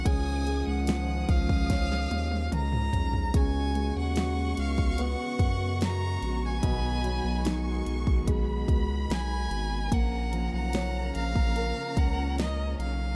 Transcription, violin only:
\new Staff \with { instrumentName = "Violin" } { \time 4/4 \key cis \mixolydian \tempo 4 = 73 gis''8. fis''8. eis''4. ais''4 | gis''8. fis''8. eis''8 fis''4 ais''8. gis''16~ | gis''4.~ gis''16 r4 r16 gis''4 | fis''8. fis''8. eis''4 fis''8 dis''8 eis''8 | }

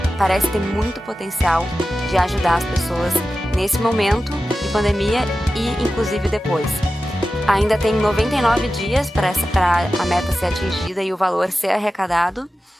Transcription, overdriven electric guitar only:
\new Staff \with { instrumentName = "Overdriven electric guitar" } { \time 7/8 \key b \dorian \tempo 4 = 155 <e b d' gis'>8 <e b d' gis'>8 <e b d' gis'>8 r2 | r8 <fis b d' fis'>8 <fis b d' fis'>8 r4 <fis b d' fis'>8 <fis b d' fis'>8 | r8 <fis b d' fis'>8 <fis b d' fis'>8 r4 <fis b d' fis'>8 <fis b d' fis'>8 | r8 <fis a cis' fis'>8 <fis a cis' fis'>8 r4 <fis a cis' fis'>8 <fis a cis' fis'>8 |
r8 <fis a cis' fis'>8 <fis a cis' fis'>8 r4 <fis a cis' fis'>8 <fis a cis' fis'>8 | r8 <fis a d' fis'>8 <fis a d' fis'>8 r4 <fis a d' fis'>8 <fis a d' fis'>8 | r8 <fis a d' fis'>8 <fis a d' fis'>8 r4 <fis a d' fis'>8 <fis a d' fis'>8 | r8 <e b d' gis'>8 <e b d' gis'>8 r4 <e b d' gis'>8 <e b d' gis'>8 | }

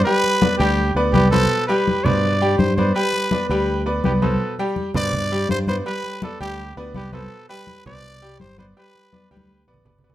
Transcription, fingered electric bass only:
\new Staff \with { instrumentName = "Fingered electric bass" } { \clef bass \time 4/4 \key g \mixolydian \tempo 4 = 165 r4. d,4 d,8 c,4 | r4. g,4. g,4 | r4. d,4. c,4 | r4. g,4. g,4 |
r4. d,4 d,8 c,4 | r4. c,4. g,,4 | r4. d,4 a,,8 g,,4 | }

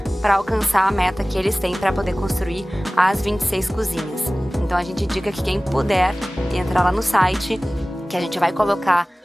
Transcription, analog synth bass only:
\new Staff \with { instrumentName = "Analog synth bass" } { \clef bass \time 4/4 \key gis \minor \tempo 4 = 107 gis,,16 r8 b,,16 r8 gis,,8 gis,,8 r8. fis,,16 fis,,16 g,,16 | gis,,16 r8 gis,,16 r8 gis,,8 b,,8 r4 c,8 | cis,16 r8 dis,16 r8 cis,8 cis,8 r8. b,,16 b,,16 c,16 | cis,16 r8 cis,16 r8 cis,8 r2 | }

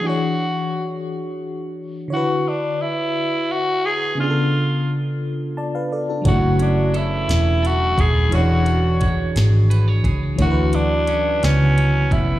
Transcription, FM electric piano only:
\new Staff \with { instrumentName = "FM electric piano" } { \time 6/8 \key e \mixolydian \tempo 4. = 58 << { r2. | r2. | r2 <d'' a''>16 <b' eis''>16 <a' d''>16 <d' a'>16~ | <d' a'>16 r2 r8. |
r2. | r2. | } \\ { <e d' fis' gis' cis''>2. | <d e' fis' b' cis''>2. | <cis b d' eis' gis' a'>2. | <fis a e' cis''>2. |
<e d' fis' gis' cis''>2. | <e e' fis' ais' b' cis''>2. | } >> }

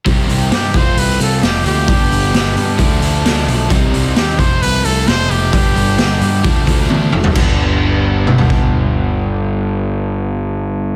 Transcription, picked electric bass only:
\new Staff \with { instrumentName = "Picked electric bass" } { \clef bass \time 4/4 \key g \mixolydian \tempo 4 = 131 c,8 c,8 g,8 f,,8 c,8 c,8 f,,8 d,8 | g,,8 g,,8 g,,8 g,8 d,8 d,8 d,8 b,,8 | c,8 c,8 ees,8 f,,8 c,8 c,8 f,,8 f,,8 | g,,8 g,,8 g,,8 g,8 d,8 d,8 d,8 f,,8 |
g,,1~ | g,,1 | }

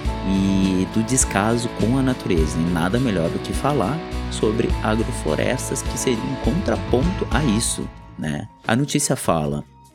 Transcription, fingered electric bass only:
\new Staff \with { instrumentName = "Fingered electric bass" } { \clef bass \time 4/4 \key a \major \tempo 4 = 103 a,,8 a,,2 r8 a,,8 r8 | b,,8 b,,2 r8 b,,8 r8 | a,,8 a,,2 r8 a,,16 e,,16 fis,,16 gis,,16 | a,,16 r16 a,,8 r2. | }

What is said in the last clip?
e do descaso com a natureza. E nada melhor do que falar sobre agroflorestas que seriam um contraponto a isso, né? A notícia fala: